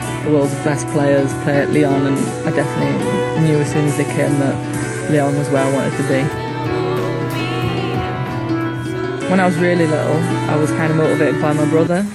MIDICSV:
0, 0, Header, 1, 6, 480
1, 0, Start_track
1, 0, Key_signature, 2, "minor"
1, 0, Tempo, 365631
1, 84, Time_signature, 5, 2, 24, 8
1, 15584, End_track
2, 0, Start_track
2, 0, Title_t, "Crotales"
2, 0, Program_c, 0, 9
2, 7776, Note_on_c, 0, 93, 47
2, 8845, Note_off_c, 0, 93, 0
2, 11365, Note_on_c, 0, 90, 48
2, 12322, Note_on_c, 0, 95, 54
2, 12427, Note_off_c, 0, 90, 0
2, 13381, Note_off_c, 0, 95, 0
2, 14452, Note_on_c, 0, 93, 48
2, 15534, Note_off_c, 0, 93, 0
2, 15584, End_track
3, 0, Start_track
3, 0, Title_t, "Vibraphone"
3, 0, Program_c, 1, 11
3, 0, Note_on_c, 1, 62, 64
3, 1061, Note_on_c, 1, 64, 78
3, 1128, Note_off_c, 1, 62, 0
3, 1964, Note_off_c, 1, 64, 0
3, 2010, Note_on_c, 1, 66, 70
3, 2501, Note_on_c, 1, 69, 84
3, 2502, Note_off_c, 1, 66, 0
3, 2985, Note_off_c, 1, 69, 0
3, 2989, Note_on_c, 1, 71, 77
3, 6346, Note_on_c, 1, 69, 83
3, 6433, Note_off_c, 1, 71, 0
3, 6574, Note_on_c, 1, 73, 77
3, 6583, Note_off_c, 1, 69, 0
3, 6818, Note_off_c, 1, 73, 0
3, 6821, Note_on_c, 1, 71, 78
3, 7280, Note_on_c, 1, 69, 78
3, 7314, Note_off_c, 1, 71, 0
3, 8734, Note_on_c, 1, 66, 80
3, 8777, Note_off_c, 1, 69, 0
3, 9184, Note_off_c, 1, 66, 0
3, 9195, Note_on_c, 1, 64, 63
3, 11626, Note_on_c, 1, 66, 73
3, 11675, Note_off_c, 1, 64, 0
3, 11848, Note_on_c, 1, 67, 73
3, 11866, Note_off_c, 1, 66, 0
3, 12071, Note_off_c, 1, 67, 0
3, 12087, Note_on_c, 1, 69, 82
3, 14493, Note_on_c, 1, 66, 73
3, 14547, Note_off_c, 1, 69, 0
3, 14933, Note_off_c, 1, 66, 0
3, 15154, Note_on_c, 1, 61, 47
3, 15207, Note_off_c, 1, 61, 0
3, 15218, Note_on_c, 1, 62, 62
3, 15457, Note_off_c, 1, 62, 0
3, 15469, Note_on_c, 1, 66, 72
3, 15584, Note_off_c, 1, 66, 0
3, 15584, End_track
4, 0, Start_track
4, 0, Title_t, "Violin"
4, 0, Program_c, 2, 40
4, 52, Note_on_c, 2, 64, 88
4, 303, Note_off_c, 2, 64, 0
4, 310, Note_on_c, 2, 62, 72
4, 563, Note_on_c, 2, 61, 65
4, 583, Note_off_c, 2, 62, 0
4, 806, Note_on_c, 2, 59, 64
4, 825, Note_off_c, 2, 61, 0
4, 1532, Note_off_c, 2, 59, 0
4, 2492, Note_on_c, 2, 62, 90
4, 2733, Note_on_c, 2, 64, 73
4, 2753, Note_off_c, 2, 62, 0
4, 2962, Note_on_c, 2, 66, 73
4, 2981, Note_off_c, 2, 64, 0
4, 3333, Note_on_c, 2, 71, 61
4, 3352, Note_off_c, 2, 66, 0
4, 3432, Note_on_c, 2, 69, 87
4, 3452, Note_off_c, 2, 71, 0
4, 3906, Note_off_c, 2, 69, 0
4, 3914, Note_on_c, 2, 71, 93
4, 4411, Note_on_c, 2, 69, 77
4, 4431, Note_off_c, 2, 71, 0
4, 4883, Note_off_c, 2, 69, 0
4, 4892, Note_on_c, 2, 67, 90
4, 5107, Note_off_c, 2, 67, 0
4, 5129, Note_on_c, 2, 66, 71
4, 5375, Note_on_c, 2, 64, 67
4, 5395, Note_off_c, 2, 66, 0
4, 5626, Note_on_c, 2, 62, 67
4, 5645, Note_off_c, 2, 64, 0
4, 6336, Note_off_c, 2, 62, 0
4, 7304, Note_on_c, 2, 64, 84
4, 7517, Note_off_c, 2, 64, 0
4, 7525, Note_on_c, 2, 69, 74
4, 7754, Note_off_c, 2, 69, 0
4, 7772, Note_on_c, 2, 67, 74
4, 8267, Note_on_c, 2, 69, 84
4, 8287, Note_off_c, 2, 67, 0
4, 8749, Note_on_c, 2, 66, 81
4, 8768, Note_off_c, 2, 69, 0
4, 9209, Note_off_c, 2, 66, 0
4, 9217, Note_on_c, 2, 64, 73
4, 9712, Note_on_c, 2, 66, 88
4, 9732, Note_off_c, 2, 64, 0
4, 10083, Note_on_c, 2, 67, 78
4, 10102, Note_off_c, 2, 66, 0
4, 10454, Note_on_c, 2, 66, 74
4, 10473, Note_off_c, 2, 67, 0
4, 10664, Note_off_c, 2, 66, 0
4, 10672, Note_on_c, 2, 64, 63
4, 11570, Note_off_c, 2, 64, 0
4, 12089, Note_on_c, 2, 61, 85
4, 12310, Note_off_c, 2, 61, 0
4, 12332, Note_on_c, 2, 62, 64
4, 12578, Note_on_c, 2, 64, 73
4, 12598, Note_off_c, 2, 62, 0
4, 13047, Note_on_c, 2, 67, 85
4, 13067, Note_off_c, 2, 64, 0
4, 13520, Note_on_c, 2, 69, 96
4, 13540, Note_off_c, 2, 67, 0
4, 13777, Note_on_c, 2, 61, 81
4, 13797, Note_off_c, 2, 69, 0
4, 14480, Note_off_c, 2, 61, 0
4, 14488, Note_on_c, 2, 62, 85
4, 15584, Note_off_c, 2, 62, 0
4, 15584, End_track
5, 0, Start_track
5, 0, Title_t, "Qanun"
5, 0, Program_c, 3, 107
5, 0, Note_on_c, 3, 62, 67
5, 0, Note_on_c, 3, 64, 59
5, 0, Note_on_c, 3, 66, 65
5, 90, Note_on_c, 3, 69, 74
5, 224, Note_off_c, 3, 64, 0
5, 573, Note_off_c, 3, 66, 0
5, 579, Note_on_c, 3, 66, 66
5, 829, Note_on_c, 3, 64, 59
5, 1300, Note_off_c, 3, 62, 0
5, 1306, Note_on_c, 3, 62, 68
5, 1540, Note_off_c, 3, 66, 0
5, 1545, Note_on_c, 3, 66, 76
5, 1628, Note_off_c, 3, 69, 0
5, 2014, Note_off_c, 3, 66, 0
5, 2020, Note_on_c, 3, 66, 70
5, 2253, Note_off_c, 3, 62, 0
5, 2258, Note_on_c, 3, 62, 64
5, 2495, Note_on_c, 3, 69, 78
5, 2658, Note_off_c, 3, 64, 0
5, 2970, Note_off_c, 3, 66, 0
5, 2975, Note_on_c, 3, 66, 75
5, 3212, Note_on_c, 3, 64, 65
5, 3688, Note_off_c, 3, 62, 0
5, 3693, Note_on_c, 3, 62, 62
5, 3923, Note_off_c, 3, 66, 0
5, 3928, Note_on_c, 3, 66, 78
5, 4033, Note_off_c, 3, 69, 0
5, 4401, Note_off_c, 3, 66, 0
5, 4406, Note_on_c, 3, 66, 63
5, 4631, Note_off_c, 3, 62, 0
5, 4637, Note_on_c, 3, 62, 63
5, 4874, Note_on_c, 3, 69, 70
5, 5040, Note_off_c, 3, 64, 0
5, 5353, Note_off_c, 3, 66, 0
5, 5359, Note_on_c, 3, 66, 67
5, 5603, Note_on_c, 3, 64, 66
5, 6080, Note_off_c, 3, 62, 0
5, 6085, Note_on_c, 3, 62, 58
5, 6327, Note_off_c, 3, 66, 0
5, 6332, Note_on_c, 3, 66, 69
5, 6412, Note_off_c, 3, 69, 0
5, 6807, Note_off_c, 3, 66, 0
5, 6812, Note_on_c, 3, 66, 62
5, 7042, Note_off_c, 3, 62, 0
5, 7048, Note_on_c, 3, 62, 58
5, 7292, Note_on_c, 3, 69, 79
5, 7431, Note_off_c, 3, 64, 0
5, 7767, Note_off_c, 3, 66, 0
5, 7773, Note_on_c, 3, 66, 66
5, 8024, Note_on_c, 3, 64, 67
5, 8498, Note_off_c, 3, 62, 0
5, 8503, Note_on_c, 3, 62, 62
5, 8735, Note_off_c, 3, 64, 0
5, 8741, Note_on_c, 3, 64, 68
5, 8830, Note_off_c, 3, 69, 0
5, 9218, Note_off_c, 3, 64, 0
5, 9223, Note_on_c, 3, 64, 65
5, 9469, Note_on_c, 3, 61, 62
5, 9479, Note_off_c, 3, 66, 0
5, 9548, Note_off_c, 3, 62, 0
5, 9703, Note_on_c, 3, 69, 79
5, 10199, Note_on_c, 3, 66, 71
5, 10428, Note_off_c, 3, 64, 0
5, 10433, Note_on_c, 3, 64, 65
5, 10908, Note_on_c, 3, 62, 61
5, 10986, Note_off_c, 3, 61, 0
5, 11139, Note_off_c, 3, 64, 0
5, 11144, Note_on_c, 3, 64, 76
5, 11241, Note_off_c, 3, 69, 0
5, 11616, Note_off_c, 3, 64, 0
5, 11621, Note_on_c, 3, 64, 71
5, 11861, Note_on_c, 3, 61, 65
5, 11905, Note_off_c, 3, 66, 0
5, 11940, Note_off_c, 3, 62, 0
5, 12098, Note_on_c, 3, 69, 83
5, 12570, Note_on_c, 3, 66, 72
5, 12809, Note_off_c, 3, 64, 0
5, 12814, Note_on_c, 3, 64, 64
5, 13297, Note_on_c, 3, 62, 61
5, 13375, Note_off_c, 3, 61, 0
5, 13521, Note_off_c, 3, 64, 0
5, 13526, Note_on_c, 3, 64, 68
5, 13636, Note_off_c, 3, 69, 0
5, 14013, Note_off_c, 3, 64, 0
5, 14018, Note_on_c, 3, 64, 68
5, 14244, Note_on_c, 3, 61, 61
5, 14276, Note_off_c, 3, 66, 0
5, 14323, Note_off_c, 3, 62, 0
5, 14496, Note_on_c, 3, 69, 84
5, 14973, Note_on_c, 3, 66, 64
5, 15213, Note_off_c, 3, 64, 0
5, 15218, Note_on_c, 3, 64, 66
5, 15584, Note_off_c, 3, 61, 0
5, 15584, Note_off_c, 3, 64, 0
5, 15584, Note_off_c, 3, 66, 0
5, 15584, Note_off_c, 3, 69, 0
5, 15584, End_track
6, 0, Start_track
6, 0, Title_t, "Cello"
6, 0, Program_c, 4, 42
6, 0, Note_on_c, 4, 47, 58
6, 2484, Note_off_c, 4, 47, 0
6, 2484, Note_on_c, 4, 47, 63
6, 7296, Note_off_c, 4, 47, 0
6, 7296, Note_on_c, 4, 47, 63
6, 12087, Note_off_c, 4, 47, 0
6, 12087, Note_on_c, 4, 47, 69
6, 14490, Note_off_c, 4, 47, 0
6, 14490, Note_on_c, 4, 47, 68
6, 15584, Note_off_c, 4, 47, 0
6, 15584, End_track
0, 0, End_of_file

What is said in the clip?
The world's best players play at Lyon, and I definitely knew as soon as they came that Lyon was where I wanted to be. When I was really little, I was kind of motivated by my brother.